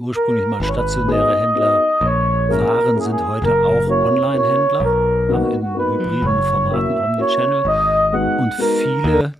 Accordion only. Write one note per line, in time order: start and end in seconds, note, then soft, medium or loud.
0.16 0.59 A#4 medium
0.62 0.69 B4 medium
0.68 0.76 C#5 medium
0.78 1.10 B4 medium
1.11 1.58 D#5 medium
1.60 2.06 D#5 medium
2.06 2.52 C#5 loud
2.52 2.98 A#4 medium
3.00 3.05 G#4 medium
3.04 3.11 F#4 medium
3.12 3.44 G#4 medium
3.45 3.86 A#4 medium
3.90 4.36 C#5 medium
4.38 4.84 C#5 medium
4.85 5.31 A#4 medium
5.33 5.42 F#4 medium
5.43 5.59 F#4 medium
5.62 5.77 F#4 medium
5.79 6.26 B4 medium
6.26 6.74 C#5 loud
6.73 7.20 E5 medium
7.21 7.67 C#5 medium
7.68 8.14 D#5 medium
8.14 8.60 F#5 medium
8.61 9.05 A#4 medium
9.07 9.21 A#4 medium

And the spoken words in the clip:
ursprünglich mal stationäre Händler waren, sind heute auch Online-Händler ja, in hybriden mhm. Formaten, Omnichannel. Und viele,